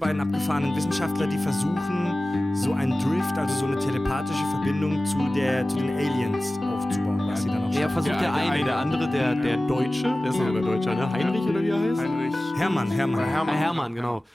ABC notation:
X:1
M:4/4
L:1/8
Q:1/4=105
K:Glyd
V:1 name="Clean electric guitar"
G,, B, D G G, D G D | G,, B, D G G, D G D | G,, D B, G G, D G B, | G,, D B, G G, D G B, |
D, F B, A F, F A B, | E, E D B G, E B D |]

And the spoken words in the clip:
beiden abgefahrenen Wissenschaftler, die versuchen, so ein Drift, also so eine telepathische Verbindung zu der, zu den Aliens aufzubauen, was Ja, sie dann auch Nee, er schaffen. versucht Der- der, der eine, eine- der andere, der, der Deutsche, der ist doch sogar Deutscher, ne? Heinrich oder wie er heißt? Heinrich. Hermann, Hermann. Oder Hermann, Ah, Hermann, genau.